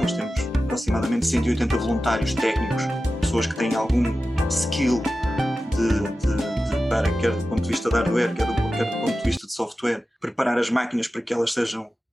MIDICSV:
0, 0, Header, 1, 8, 480
1, 0, Start_track
1, 0, Key_signature, 0, "major"
1, 0, Tempo, 669643
1, 1221, Time_signature, 4, 2, 24, 8
1, 6717, End_track
2, 0, Start_track
2, 0, Title_t, "Soprano saxophone"
2, 0, Program_c, 0, 64
2, 32, Note_on_c, 0, 76, 82
2, 266, Note_off_c, 0, 76, 0
2, 1717, Note_on_c, 0, 81, 98
2, 1954, Note_on_c, 0, 79, 83
2, 1965, Note_off_c, 0, 81, 0
2, 2187, Note_off_c, 0, 79, 0
2, 3633, Note_on_c, 0, 81, 95
2, 3850, Note_off_c, 0, 81, 0
2, 3866, Note_on_c, 0, 79, 99
2, 4008, Note_off_c, 0, 79, 0
2, 4596, Note_on_c, 0, 76, 84
2, 4812, Note_off_c, 0, 76, 0
2, 4823, Note_on_c, 0, 74, 100
2, 5067, Note_on_c, 0, 72, 84
2, 5078, Note_off_c, 0, 74, 0
2, 5304, Note_off_c, 0, 72, 0
2, 6022, Note_on_c, 0, 79, 99
2, 6244, Note_off_c, 0, 79, 0
2, 6256, Note_on_c, 0, 77, 95
2, 6480, Note_off_c, 0, 77, 0
2, 6506, Note_on_c, 0, 76, 84
2, 6647, Note_off_c, 0, 76, 0
2, 6717, End_track
3, 0, Start_track
3, 0, Title_t, "Tine electric piano"
3, 0, Program_c, 1, 4
3, 0, Note_on_c, 1, 52, 72
3, 0, Note_on_c, 1, 57, 70
3, 0, Note_on_c, 1, 62, 66
3, 0, Note_on_c, 1, 67, 73
3, 0, Note_on_c, 1, 72, 78
3, 78, Note_off_c, 1, 52, 0
3, 81, Note_off_c, 1, 57, 0
3, 82, Note_off_c, 1, 62, 0
3, 82, Note_off_c, 1, 67, 0
3, 85, Note_off_c, 1, 72, 0
3, 162, Note_on_c, 1, 67, 26
3, 169, Note_on_c, 1, 72, 29
3, 209, Note_off_c, 1, 67, 0
3, 213, Note_off_c, 1, 72, 0
3, 268, Note_on_c, 1, 52, 65
3, 270, Note_on_c, 1, 57, 66
3, 272, Note_on_c, 1, 62, 61
3, 274, Note_on_c, 1, 67, 61
3, 280, Note_on_c, 1, 72, 76
3, 527, Note_off_c, 1, 52, 0
3, 528, Note_off_c, 1, 57, 0
3, 529, Note_off_c, 1, 62, 0
3, 530, Note_off_c, 1, 67, 0
3, 533, Note_off_c, 1, 72, 0
3, 639, Note_on_c, 1, 52, 80
3, 640, Note_on_c, 1, 62, 73
3, 641, Note_on_c, 1, 57, 72
3, 643, Note_on_c, 1, 67, 75
3, 648, Note_on_c, 1, 72, 88
3, 803, Note_off_c, 1, 52, 0
3, 804, Note_off_c, 1, 57, 0
3, 804, Note_off_c, 1, 62, 0
3, 805, Note_off_c, 1, 67, 0
3, 807, Note_off_c, 1, 72, 0
3, 878, Note_on_c, 1, 67, 29
3, 889, Note_on_c, 1, 69, 30
3, 927, Note_off_c, 1, 67, 0
3, 932, Note_off_c, 1, 69, 0
3, 1114, Note_on_c, 1, 67, 34
3, 1125, Note_on_c, 1, 74, 38
3, 1165, Note_off_c, 1, 67, 0
3, 1171, Note_off_c, 1, 74, 0
3, 1226, Note_on_c, 1, 52, 99
3, 1227, Note_on_c, 1, 62, 93
3, 1228, Note_on_c, 1, 57, 93
3, 1231, Note_on_c, 1, 67, 90
3, 1233, Note_on_c, 1, 72, 114
3, 1662, Note_off_c, 1, 52, 0
3, 1663, Note_off_c, 1, 57, 0
3, 1663, Note_off_c, 1, 62, 0
3, 1665, Note_off_c, 1, 67, 0
3, 1666, Note_off_c, 1, 72, 0
3, 1838, Note_on_c, 1, 52, 77
3, 1841, Note_on_c, 1, 57, 66
3, 1842, Note_on_c, 1, 62, 66
3, 1844, Note_on_c, 1, 67, 67
3, 1848, Note_on_c, 1, 72, 84
3, 2003, Note_off_c, 1, 52, 0
3, 2004, Note_off_c, 1, 57, 0
3, 2005, Note_off_c, 1, 62, 0
3, 2006, Note_off_c, 1, 67, 0
3, 2008, Note_off_c, 1, 72, 0
3, 2086, Note_on_c, 1, 67, 25
3, 2094, Note_on_c, 1, 71, 29
3, 2131, Note_off_c, 1, 67, 0
3, 2135, Note_off_c, 1, 71, 0
3, 2181, Note_on_c, 1, 52, 69
3, 2186, Note_on_c, 1, 57, 63
3, 2188, Note_on_c, 1, 62, 66
3, 2192, Note_on_c, 1, 67, 65
3, 2193, Note_on_c, 1, 72, 71
3, 2443, Note_off_c, 1, 52, 0
3, 2446, Note_off_c, 1, 57, 0
3, 2447, Note_off_c, 1, 62, 0
3, 2449, Note_off_c, 1, 67, 0
3, 2450, Note_off_c, 1, 72, 0
3, 2555, Note_on_c, 1, 52, 77
3, 2561, Note_on_c, 1, 57, 77
3, 2565, Note_on_c, 1, 62, 78
3, 2568, Note_on_c, 1, 67, 73
3, 2570, Note_on_c, 1, 74, 89
3, 2721, Note_off_c, 1, 52, 0
3, 2724, Note_off_c, 1, 57, 0
3, 2726, Note_off_c, 1, 62, 0
3, 2728, Note_off_c, 1, 67, 0
3, 2729, Note_off_c, 1, 74, 0
3, 2798, Note_on_c, 1, 67, 29
3, 2810, Note_on_c, 1, 69, 36
3, 2847, Note_off_c, 1, 67, 0
3, 2853, Note_off_c, 1, 69, 0
3, 3040, Note_on_c, 1, 67, 35
3, 3052, Note_on_c, 1, 72, 36
3, 3088, Note_off_c, 1, 67, 0
3, 3094, Note_off_c, 1, 72, 0
3, 3146, Note_on_c, 1, 52, 110
3, 3151, Note_on_c, 1, 62, 97
3, 3153, Note_on_c, 1, 57, 94
3, 3157, Note_on_c, 1, 67, 101
3, 3157, Note_on_c, 1, 72, 111
3, 3582, Note_off_c, 1, 52, 0
3, 3585, Note_off_c, 1, 57, 0
3, 3585, Note_off_c, 1, 62, 0
3, 3587, Note_off_c, 1, 67, 0
3, 3587, Note_off_c, 1, 72, 0
3, 3759, Note_on_c, 1, 52, 78
3, 3760, Note_on_c, 1, 57, 66
3, 3767, Note_on_c, 1, 62, 68
3, 3768, Note_on_c, 1, 72, 83
3, 3769, Note_on_c, 1, 67, 70
3, 3923, Note_off_c, 1, 52, 0
3, 3924, Note_off_c, 1, 57, 0
3, 3927, Note_off_c, 1, 62, 0
3, 3927, Note_off_c, 1, 72, 0
3, 3928, Note_off_c, 1, 67, 0
3, 4007, Note_on_c, 1, 72, 29
3, 4052, Note_off_c, 1, 72, 0
3, 4095, Note_on_c, 1, 52, 71
3, 4100, Note_on_c, 1, 57, 67
3, 4102, Note_on_c, 1, 62, 65
3, 4104, Note_on_c, 1, 67, 69
3, 4108, Note_on_c, 1, 72, 79
3, 4360, Note_off_c, 1, 52, 0
3, 4363, Note_off_c, 1, 57, 0
3, 4364, Note_off_c, 1, 62, 0
3, 4365, Note_off_c, 1, 67, 0
3, 4367, Note_off_c, 1, 72, 0
3, 4462, Note_on_c, 1, 52, 68
3, 4465, Note_on_c, 1, 57, 68
3, 4470, Note_on_c, 1, 62, 66
3, 4471, Note_on_c, 1, 67, 63
3, 4471, Note_on_c, 1, 72, 76
3, 4635, Note_off_c, 1, 52, 0
3, 4636, Note_off_c, 1, 57, 0
3, 4638, Note_off_c, 1, 62, 0
3, 4639, Note_off_c, 1, 67, 0
3, 4639, Note_off_c, 1, 72, 0
3, 4706, Note_on_c, 1, 67, 25
3, 4717, Note_on_c, 1, 71, 29
3, 4761, Note_off_c, 1, 67, 0
3, 4767, Note_off_c, 1, 71, 0
3, 4950, Note_on_c, 1, 67, 30
3, 4956, Note_on_c, 1, 72, 32
3, 5003, Note_off_c, 1, 67, 0
3, 5006, Note_off_c, 1, 72, 0
3, 5048, Note_on_c, 1, 52, 85
3, 5054, Note_on_c, 1, 57, 74
3, 5054, Note_on_c, 1, 62, 75
3, 5060, Note_on_c, 1, 72, 102
3, 5062, Note_on_c, 1, 67, 80
3, 5492, Note_off_c, 1, 52, 0
3, 5495, Note_off_c, 1, 62, 0
3, 5496, Note_off_c, 1, 57, 0
3, 5498, Note_off_c, 1, 72, 0
3, 5499, Note_off_c, 1, 67, 0
3, 5667, Note_on_c, 1, 52, 90
3, 5668, Note_on_c, 1, 57, 86
3, 5672, Note_on_c, 1, 62, 84
3, 5674, Note_on_c, 1, 67, 87
3, 5677, Note_on_c, 1, 72, 108
3, 5836, Note_off_c, 1, 52, 0
3, 5837, Note_off_c, 1, 57, 0
3, 5839, Note_off_c, 1, 62, 0
3, 5840, Note_off_c, 1, 67, 0
3, 5842, Note_off_c, 1, 72, 0
3, 5911, Note_on_c, 1, 67, 27
3, 5917, Note_on_c, 1, 71, 31
3, 5963, Note_off_c, 1, 67, 0
3, 5966, Note_off_c, 1, 71, 0
3, 6016, Note_on_c, 1, 52, 69
3, 6021, Note_on_c, 1, 57, 67
3, 6022, Note_on_c, 1, 62, 64
3, 6022, Note_on_c, 1, 67, 67
3, 6029, Note_on_c, 1, 69, 79
3, 6280, Note_off_c, 1, 52, 0
3, 6283, Note_off_c, 1, 57, 0
3, 6283, Note_off_c, 1, 62, 0
3, 6283, Note_off_c, 1, 67, 0
3, 6286, Note_off_c, 1, 69, 0
3, 6390, Note_on_c, 1, 52, 65
3, 6395, Note_on_c, 1, 57, 61
3, 6398, Note_on_c, 1, 62, 68
3, 6399, Note_on_c, 1, 67, 64
3, 6400, Note_on_c, 1, 72, 82
3, 6558, Note_off_c, 1, 52, 0
3, 6560, Note_off_c, 1, 57, 0
3, 6561, Note_off_c, 1, 62, 0
3, 6562, Note_off_c, 1, 67, 0
3, 6562, Note_off_c, 1, 72, 0
3, 6635, Note_on_c, 1, 67, 26
3, 6643, Note_on_c, 1, 71, 30
3, 6685, Note_off_c, 1, 67, 0
3, 6689, Note_off_c, 1, 71, 0
3, 6717, End_track
4, 0, Start_track
4, 0, Title_t, "Clean electric guitar"
4, 0, Program_c, 2, 27
4, 22, Note_on_c, 2, 62, 69
4, 121, Note_off_c, 2, 62, 0
4, 149, Note_on_c, 2, 60, 59
4, 333, Note_off_c, 2, 60, 0
4, 392, Note_on_c, 2, 62, 68
4, 475, Note_off_c, 2, 62, 0
4, 501, Note_on_c, 2, 62, 75
4, 684, Note_off_c, 2, 62, 0
4, 979, Note_on_c, 2, 64, 69
4, 1163, Note_off_c, 2, 64, 0
4, 1221, Note_on_c, 2, 67, 91
4, 1404, Note_off_c, 2, 67, 0
4, 1699, Note_on_c, 2, 64, 70
4, 1883, Note_off_c, 2, 64, 0
4, 1939, Note_on_c, 2, 62, 72
4, 2040, Note_off_c, 2, 62, 0
4, 2075, Note_on_c, 2, 60, 63
4, 2257, Note_off_c, 2, 60, 0
4, 2315, Note_on_c, 2, 62, 73
4, 2397, Note_off_c, 2, 62, 0
4, 2426, Note_on_c, 2, 62, 75
4, 2607, Note_off_c, 2, 62, 0
4, 2902, Note_on_c, 2, 64, 71
4, 3084, Note_off_c, 2, 64, 0
4, 3140, Note_on_c, 2, 67, 83
4, 3323, Note_off_c, 2, 67, 0
4, 3617, Note_on_c, 2, 64, 77
4, 3801, Note_off_c, 2, 64, 0
4, 3858, Note_on_c, 2, 62, 67
4, 3959, Note_off_c, 2, 62, 0
4, 3989, Note_on_c, 2, 60, 61
4, 4173, Note_off_c, 2, 60, 0
4, 4228, Note_on_c, 2, 62, 66
4, 4312, Note_off_c, 2, 62, 0
4, 4338, Note_on_c, 2, 62, 80
4, 4522, Note_off_c, 2, 62, 0
4, 4817, Note_on_c, 2, 64, 75
4, 5001, Note_off_c, 2, 64, 0
4, 5053, Note_on_c, 2, 67, 90
4, 5238, Note_off_c, 2, 67, 0
4, 5541, Note_on_c, 2, 64, 73
4, 5723, Note_off_c, 2, 64, 0
4, 5778, Note_on_c, 2, 62, 73
4, 5878, Note_off_c, 2, 62, 0
4, 5905, Note_on_c, 2, 60, 59
4, 6090, Note_off_c, 2, 60, 0
4, 6146, Note_on_c, 2, 62, 74
4, 6230, Note_off_c, 2, 62, 0
4, 6251, Note_on_c, 2, 62, 81
4, 6437, Note_off_c, 2, 62, 0
4, 6717, End_track
5, 0, Start_track
5, 0, Title_t, "String section"
5, 0, Program_c, 3, 48
5, 1215, Note_on_c, 3, 55, 61
5, 1216, Note_on_c, 3, 50, 68
5, 1218, Note_on_c, 3, 64, 81
5, 1220, Note_on_c, 3, 60, 66
5, 3121, Note_off_c, 3, 60, 0
5, 3144, Note_on_c, 3, 62, 67
5, 5029, Note_off_c, 3, 50, 0
5, 5029, Note_off_c, 3, 55, 0
5, 5030, Note_off_c, 3, 64, 0
5, 5042, Note_off_c, 3, 62, 0
5, 5061, Note_on_c, 3, 57, 65
5, 5065, Note_on_c, 3, 67, 72
5, 5066, Note_on_c, 3, 55, 69
5, 5066, Note_on_c, 3, 60, 64
5, 6717, Note_off_c, 3, 55, 0
5, 6717, Note_off_c, 3, 57, 0
5, 6717, Note_off_c, 3, 60, 0
5, 6717, Note_off_c, 3, 67, 0
5, 6717, End_track
6, 0, Start_track
6, 0, Title_t, "Fretless electric bass"
6, 0, Program_c, 4, 35
6, 21, Note_on_c, 4, 53, 84
6, 127, Note_off_c, 4, 53, 0
6, 390, Note_on_c, 4, 36, 85
6, 479, Note_off_c, 4, 36, 0
6, 630, Note_on_c, 4, 41, 74
6, 720, Note_off_c, 4, 41, 0
6, 873, Note_on_c, 4, 40, 76
6, 961, Note_off_c, 4, 40, 0
6, 980, Note_on_c, 4, 38, 92
6, 1222, Note_off_c, 4, 38, 0
6, 1222, Note_on_c, 4, 36, 94
6, 1524, Note_off_c, 4, 36, 0
6, 1588, Note_on_c, 4, 36, 84
6, 1678, Note_off_c, 4, 36, 0
6, 1939, Note_on_c, 4, 48, 81
6, 2135, Note_off_c, 4, 48, 0
6, 2312, Note_on_c, 4, 40, 78
6, 2507, Note_off_c, 4, 40, 0
6, 2791, Note_on_c, 4, 36, 85
6, 3025, Note_off_c, 4, 36, 0
6, 3025, Note_on_c, 4, 35, 96
6, 3141, Note_off_c, 4, 35, 0
6, 3141, Note_on_c, 4, 40, 83
6, 3509, Note_off_c, 4, 40, 0
6, 3509, Note_on_c, 4, 35, 82
6, 3706, Note_off_c, 4, 35, 0
6, 3858, Note_on_c, 4, 48, 86
6, 3965, Note_off_c, 4, 48, 0
6, 4231, Note_on_c, 4, 43, 84
6, 4320, Note_off_c, 4, 43, 0
6, 4468, Note_on_c, 4, 36, 75
6, 4558, Note_off_c, 4, 36, 0
6, 4706, Note_on_c, 4, 35, 76
6, 4797, Note_off_c, 4, 35, 0
6, 4815, Note_on_c, 4, 36, 93
6, 5057, Note_off_c, 4, 36, 0
6, 5057, Note_on_c, 4, 41, 100
6, 5360, Note_off_c, 4, 41, 0
6, 5428, Note_on_c, 4, 41, 89
6, 5518, Note_off_c, 4, 41, 0
6, 5779, Note_on_c, 4, 53, 85
6, 5975, Note_off_c, 4, 53, 0
6, 6147, Note_on_c, 4, 45, 85
6, 6343, Note_off_c, 4, 45, 0
6, 6625, Note_on_c, 4, 41, 89
6, 6717, Note_off_c, 4, 41, 0
6, 6717, End_track
7, 0, Start_track
7, 0, Title_t, "Muted fretless electric bass strokes"
7, 261, Note_on_c, 9, 29, 31
7, 332, Note_off_c, 9, 29, 0
7, 1834, Note_on_c, 9, 29, 32
7, 1906, Note_off_c, 9, 29, 0
7, 3750, Note_on_c, 9, 29, 34
7, 3821, Note_off_c, 9, 29, 0
7, 4100, Note_on_c, 9, 29, 33
7, 4172, Note_off_c, 9, 29, 0
7, 5667, Note_on_c, 9, 29, 37
7, 5739, Note_off_c, 9, 29, 0
7, 6717, End_track
8, 0, Start_track
8, 0, Title_t, "Drums"
8, 20, Note_on_c, 9, 44, 78
8, 92, Note_off_c, 9, 44, 0
8, 152, Note_on_c, 9, 51, 58
8, 224, Note_off_c, 9, 51, 0
8, 261, Note_on_c, 9, 36, 75
8, 262, Note_on_c, 9, 44, 83
8, 262, Note_on_c, 9, 51, 76
8, 333, Note_off_c, 9, 36, 0
8, 333, Note_off_c, 9, 44, 0
8, 333, Note_off_c, 9, 51, 0
8, 390, Note_on_c, 9, 51, 53
8, 392, Note_on_c, 9, 36, 74
8, 462, Note_off_c, 9, 51, 0
8, 464, Note_off_c, 9, 36, 0
8, 499, Note_on_c, 9, 44, 84
8, 571, Note_off_c, 9, 44, 0
8, 630, Note_on_c, 9, 51, 55
8, 632, Note_on_c, 9, 36, 74
8, 702, Note_off_c, 9, 51, 0
8, 703, Note_off_c, 9, 36, 0
8, 737, Note_on_c, 9, 44, 90
8, 737, Note_on_c, 9, 51, 86
8, 744, Note_on_c, 9, 38, 115
8, 808, Note_off_c, 9, 44, 0
8, 808, Note_off_c, 9, 51, 0
8, 816, Note_off_c, 9, 38, 0
8, 872, Note_on_c, 9, 51, 62
8, 879, Note_on_c, 9, 38, 35
8, 944, Note_off_c, 9, 51, 0
8, 951, Note_off_c, 9, 38, 0
8, 979, Note_on_c, 9, 44, 80
8, 1050, Note_off_c, 9, 44, 0
8, 1110, Note_on_c, 9, 51, 57
8, 1182, Note_off_c, 9, 51, 0
8, 1218, Note_on_c, 9, 44, 78
8, 1218, Note_on_c, 9, 51, 72
8, 1221, Note_on_c, 9, 36, 92
8, 1289, Note_off_c, 9, 44, 0
8, 1289, Note_off_c, 9, 51, 0
8, 1293, Note_off_c, 9, 36, 0
8, 1350, Note_on_c, 9, 51, 58
8, 1422, Note_off_c, 9, 51, 0
8, 1459, Note_on_c, 9, 44, 88
8, 1531, Note_off_c, 9, 44, 0
8, 1593, Note_on_c, 9, 51, 64
8, 1665, Note_off_c, 9, 51, 0
8, 1700, Note_on_c, 9, 44, 86
8, 1700, Note_on_c, 9, 51, 78
8, 1708, Note_on_c, 9, 38, 112
8, 1772, Note_off_c, 9, 44, 0
8, 1772, Note_off_c, 9, 51, 0
8, 1779, Note_off_c, 9, 38, 0
8, 1833, Note_on_c, 9, 51, 59
8, 1834, Note_on_c, 9, 36, 81
8, 1905, Note_off_c, 9, 36, 0
8, 1905, Note_off_c, 9, 51, 0
8, 1944, Note_on_c, 9, 44, 79
8, 2016, Note_off_c, 9, 44, 0
8, 2077, Note_on_c, 9, 51, 64
8, 2085, Note_on_c, 9, 38, 32
8, 2149, Note_off_c, 9, 51, 0
8, 2156, Note_off_c, 9, 38, 0
8, 2182, Note_on_c, 9, 44, 74
8, 2182, Note_on_c, 9, 51, 84
8, 2183, Note_on_c, 9, 36, 70
8, 2253, Note_off_c, 9, 44, 0
8, 2253, Note_off_c, 9, 51, 0
8, 2254, Note_off_c, 9, 36, 0
8, 2310, Note_on_c, 9, 51, 64
8, 2312, Note_on_c, 9, 36, 71
8, 2382, Note_off_c, 9, 51, 0
8, 2384, Note_off_c, 9, 36, 0
8, 2416, Note_on_c, 9, 44, 82
8, 2487, Note_off_c, 9, 44, 0
8, 2549, Note_on_c, 9, 51, 62
8, 2621, Note_off_c, 9, 51, 0
8, 2656, Note_on_c, 9, 44, 86
8, 2656, Note_on_c, 9, 51, 86
8, 2663, Note_on_c, 9, 38, 107
8, 2728, Note_off_c, 9, 44, 0
8, 2728, Note_off_c, 9, 51, 0
8, 2735, Note_off_c, 9, 38, 0
8, 2792, Note_on_c, 9, 36, 81
8, 2793, Note_on_c, 9, 51, 60
8, 2800, Note_on_c, 9, 38, 31
8, 2864, Note_off_c, 9, 36, 0
8, 2865, Note_off_c, 9, 51, 0
8, 2872, Note_off_c, 9, 38, 0
8, 2900, Note_on_c, 9, 44, 83
8, 2972, Note_off_c, 9, 44, 0
8, 3033, Note_on_c, 9, 51, 65
8, 3105, Note_off_c, 9, 51, 0
8, 3142, Note_on_c, 9, 36, 94
8, 3142, Note_on_c, 9, 44, 81
8, 3142, Note_on_c, 9, 51, 75
8, 3213, Note_off_c, 9, 36, 0
8, 3213, Note_off_c, 9, 44, 0
8, 3213, Note_off_c, 9, 51, 0
8, 3269, Note_on_c, 9, 51, 50
8, 3340, Note_off_c, 9, 51, 0
8, 3380, Note_on_c, 9, 44, 88
8, 3451, Note_off_c, 9, 44, 0
8, 3511, Note_on_c, 9, 51, 58
8, 3583, Note_off_c, 9, 51, 0
8, 3619, Note_on_c, 9, 44, 80
8, 3619, Note_on_c, 9, 51, 76
8, 3626, Note_on_c, 9, 38, 117
8, 3691, Note_off_c, 9, 44, 0
8, 3691, Note_off_c, 9, 51, 0
8, 3698, Note_off_c, 9, 38, 0
8, 3751, Note_on_c, 9, 51, 57
8, 3752, Note_on_c, 9, 36, 87
8, 3822, Note_off_c, 9, 51, 0
8, 3823, Note_off_c, 9, 36, 0
8, 3860, Note_on_c, 9, 44, 76
8, 3932, Note_off_c, 9, 44, 0
8, 3992, Note_on_c, 9, 51, 59
8, 3999, Note_on_c, 9, 38, 30
8, 4064, Note_off_c, 9, 51, 0
8, 4071, Note_off_c, 9, 38, 0
8, 4099, Note_on_c, 9, 44, 85
8, 4099, Note_on_c, 9, 51, 77
8, 4100, Note_on_c, 9, 36, 74
8, 4171, Note_off_c, 9, 36, 0
8, 4171, Note_off_c, 9, 44, 0
8, 4171, Note_off_c, 9, 51, 0
8, 4229, Note_on_c, 9, 51, 58
8, 4231, Note_on_c, 9, 36, 73
8, 4301, Note_off_c, 9, 51, 0
8, 4302, Note_off_c, 9, 36, 0
8, 4337, Note_on_c, 9, 44, 88
8, 4408, Note_off_c, 9, 44, 0
8, 4466, Note_on_c, 9, 51, 58
8, 4470, Note_on_c, 9, 36, 70
8, 4537, Note_off_c, 9, 51, 0
8, 4541, Note_off_c, 9, 36, 0
8, 4574, Note_on_c, 9, 44, 90
8, 4574, Note_on_c, 9, 51, 78
8, 4582, Note_on_c, 9, 38, 116
8, 4646, Note_off_c, 9, 44, 0
8, 4646, Note_off_c, 9, 51, 0
8, 4653, Note_off_c, 9, 38, 0
8, 4707, Note_on_c, 9, 51, 60
8, 4715, Note_on_c, 9, 38, 33
8, 4779, Note_off_c, 9, 51, 0
8, 4786, Note_off_c, 9, 38, 0
8, 4812, Note_on_c, 9, 44, 76
8, 4884, Note_off_c, 9, 44, 0
8, 4950, Note_on_c, 9, 51, 59
8, 5022, Note_off_c, 9, 51, 0
8, 5054, Note_on_c, 9, 44, 72
8, 5054, Note_on_c, 9, 51, 73
8, 5057, Note_on_c, 9, 36, 90
8, 5126, Note_off_c, 9, 44, 0
8, 5126, Note_off_c, 9, 51, 0
8, 5129, Note_off_c, 9, 36, 0
8, 5188, Note_on_c, 9, 51, 57
8, 5260, Note_off_c, 9, 51, 0
8, 5300, Note_on_c, 9, 44, 90
8, 5371, Note_off_c, 9, 44, 0
8, 5431, Note_on_c, 9, 51, 65
8, 5503, Note_off_c, 9, 51, 0
8, 5537, Note_on_c, 9, 44, 89
8, 5537, Note_on_c, 9, 51, 88
8, 5544, Note_on_c, 9, 38, 111
8, 5609, Note_off_c, 9, 44, 0
8, 5609, Note_off_c, 9, 51, 0
8, 5616, Note_off_c, 9, 38, 0
8, 5668, Note_on_c, 9, 51, 60
8, 5669, Note_on_c, 9, 36, 86
8, 5740, Note_off_c, 9, 51, 0
8, 5741, Note_off_c, 9, 36, 0
8, 5781, Note_on_c, 9, 44, 86
8, 5853, Note_off_c, 9, 44, 0
8, 5913, Note_on_c, 9, 51, 64
8, 5921, Note_on_c, 9, 38, 31
8, 5985, Note_off_c, 9, 51, 0
8, 5992, Note_off_c, 9, 38, 0
8, 6018, Note_on_c, 9, 36, 69
8, 6019, Note_on_c, 9, 44, 82
8, 6019, Note_on_c, 9, 51, 82
8, 6090, Note_off_c, 9, 36, 0
8, 6091, Note_off_c, 9, 44, 0
8, 6091, Note_off_c, 9, 51, 0
8, 6145, Note_on_c, 9, 51, 62
8, 6147, Note_on_c, 9, 36, 72
8, 6217, Note_off_c, 9, 51, 0
8, 6219, Note_off_c, 9, 36, 0
8, 6255, Note_on_c, 9, 44, 86
8, 6327, Note_off_c, 9, 44, 0
8, 6392, Note_on_c, 9, 51, 66
8, 6463, Note_off_c, 9, 51, 0
8, 6496, Note_on_c, 9, 44, 93
8, 6496, Note_on_c, 9, 51, 88
8, 6503, Note_on_c, 9, 38, 113
8, 6568, Note_off_c, 9, 44, 0
8, 6568, Note_off_c, 9, 51, 0
8, 6575, Note_off_c, 9, 38, 0
8, 6629, Note_on_c, 9, 36, 86
8, 6630, Note_on_c, 9, 51, 67
8, 6637, Note_on_c, 9, 38, 32
8, 6700, Note_off_c, 9, 36, 0
8, 6702, Note_off_c, 9, 51, 0
8, 6709, Note_off_c, 9, 38, 0
8, 6717, End_track
0, 0, End_of_file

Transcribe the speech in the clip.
Nós temos aproximadamente 180 voluntários técnicos, pessoas que têm algum skill de, de, de, para, quer do ponto de vista de hardware, quer do, quer do ponto de vista de software, preparar as máquinas para que elas sejam